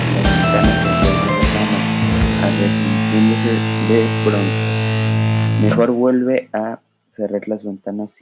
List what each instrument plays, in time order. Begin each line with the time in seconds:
Already playing: distorted electric guitar E2 B2 E3
0.25 distorted electric guitar E2 B2 E3, transistor combo organ G5, kick, snare, open hi-hat, tambourine
0.43 transistor combo organ E5
0.64 transistor combo organ G5, kick, snare, open hi-hat
0.85 transistor combo organ E5
1.02 kick, snare, open hi-hat, tambourine
1.07 transistor combo organ D5
1.23 snare
1.28 transistor combo organ C5
1.41 distorted electric guitar A2 E3, kick, crash, tambourine
1.45 distorted electric guitar A3
2.02 mid tom
2.11 floor tom
2.21 kick